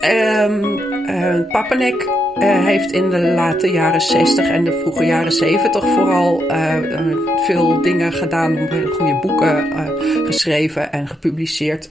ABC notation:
X:1
M:3/4
L:1/16
Q:1/4=104
K:Elyd
V:1 name="Clean electric guitar"
z B z2 c' B f z B z f d | z G g z g G e z G z e c | z G g z g G e z G z e c | z G g z g G d z G z d c |
z G g z g G d z G z d c | A G g z g G d z G z d c |]
V:2 name="Marimba"
F z d z2 C z2 d z3 | F z c z E C z2 c z3 | F z c z E C z2 c z3 | E z c z D C z2 c z3 |
E z c z D C z2 c z3 | F z c z D C z2 c D z2 |]
V:3 name="Grand piano"
z4 C z6 z | z4 B, z4 z B, z | z4 B, z4 z B, z | z4 B, z4 z B, z |
z4 B, z4 z B, z | z4 A, z4 z A, z |]